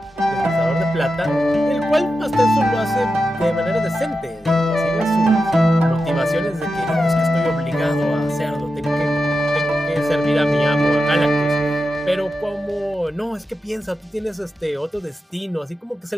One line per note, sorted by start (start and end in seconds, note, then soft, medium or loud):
0.17 0.45 G3 medium
0.17 0.37 G4 medium
0.17 0.46 G5 medium
0.17 0.48 G5 loud
0.39 0.46 G4 medium
0.44 1.28 E3 medium
0.44 0.96 E4 medium
0.44 1.00 E5 medium
0.44 1.00 E5 loud
1.01 1.26 E4 medium
1.01 1.19 E5 medium
1.01 1.06 G5 medium
1.05 1.28 E5 medium
1.19 1.29 E5 medium
1.24 2.87 D3 medium
1.24 2.08 D3 medium
1.24 1.78 D4 medium
1.24 1.80 D5 medium
1.24 2.08 D5 medium
1.54 2.62 A3 soft
1.81 2.89 D4 soft
1.81 2.07 G4 medium
1.81 2.06 G5 medium
1.81 1.85 A5 medium
2.33 3.93 A2 medium
2.33 2.63 A3 medium
2.33 2.59 A4 medium
2.33 2.62 A5 medium
2.33 2.64 A5 loud
2.61 3.43 G3 medium
2.61 2.95 G4 medium
2.61 2.99 G5 medium
2.61 3.13 G5 loud
2.95 3.11 E4 medium
2.99 3.15 A5 medium
3.13 3.33 G4 medium
3.13 3.33 G5 loud
3.13 3.41 G5 medium
3.33 3.42 G4 medium
3.33 3.40 G5 medium
3.38 4.21 E3 medium
3.38 3.91 E4 medium
3.38 4.19 E5 medium
3.38 3.95 E5 medium
3.94 4.19 G4 medium
3.94 4.21 G5 medium
3.94 3.98 A5 medium
4.45 5.51 E3 medium
4.45 5.00 E3 medium
4.45 4.97 E4 medium
4.45 4.76 E5 loud
4.45 4.73 E5 medium
4.71 4.81 D5 medium
4.71 5.02 D5 medium
4.80 4.89 E5 medium
4.88 5.01 D5 medium
4.99 5.28 A3 medium
4.99 5.26 A4 loud
4.99 5.28 A5 medium
4.99 5.29 A5 loud
5.26 5.55 G3 medium
5.26 5.52 G4 medium
5.26 5.56 G5 medium
5.26 5.53 G5 medium
5.52 6.86 E3 medium
5.52 6.11 E3 loud
5.52 5.79 E4 medium
5.52 5.79 E5 loud
5.52 5.79 E5 medium
5.80 6.06 E4 medium
5.80 5.83 E5 medium
5.80 5.86 G5 medium
5.80 5.87 G6 soft
5.85 6.09 E5 medium
5.85 5.91 E6 soft
5.91 5.97 B5 soft
5.91 5.94 D6 soft
5.98 6.03 G5 medium
5.98 6.01 A5 medium
6.03 6.09 E5 medium
6.08 6.49 D3 medium
6.08 6.46 D4 medium
6.08 6.48 D5 medium
6.61 6.94 G3 medium
6.61 6.81 G4 medium
6.61 6.87 G5 medium
6.61 6.90 G5 medium
6.82 6.89 G4 medium
6.87 8.57 E3 medium
6.87 7.40 E4 medium
6.87 7.65 E5 medium
6.87 7.75 E5 medium
6.92 7.76 E3 medium
7.16 8.29 B3 soft
7.45 8.58 E4 soft
7.45 7.71 E4 medium
7.65 7.71 E5 soft
7.71 8.82 D3 medium
7.71 8.00 B3 medium
7.71 8.58 D5 medium
7.71 8.57 D5 medium
7.71 7.75 E5 medium
7.75 8.59 D3 medium
8.00 9.14 A3 soft
8.00 8.55 D4 medium
8.29 9.41 D4 soft
8.84 9.94 D3 medium
8.84 9.93 D3 medium
8.84 8.92 D4 medium
8.84 9.93 D5 loud
8.93 8.99 D4 soft
9.00 9.07 D4 medium
9.08 9.15 D4 soft
9.16 9.23 D4 soft
9.24 9.30 D4 soft
9.32 9.38 D4 soft
9.39 9.46 D4 soft
9.48 9.54 D4 medium
9.56 9.62 D4 medium
9.69 9.95 E4 medium
9.95 11.61 D3 medium
9.95 12.94 D3 loud
9.95 12.94 D4 medium
9.95 12.93 D5 loud
10.24 11.34 A3 soft
10.52 11.61 D4 soft
10.79 11.89 E4 soft
11.06 12.16 A4 soft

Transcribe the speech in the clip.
deslizador de plata el cual hasta eso lo hace de manera decente, inclusive su motivación es de que no, es que estoy obligado a hacerlo, tengo que, tengo que servir a mi amo, a Galactus. Pero como, no, es que piensa, tú tienes este otro destino, así como que se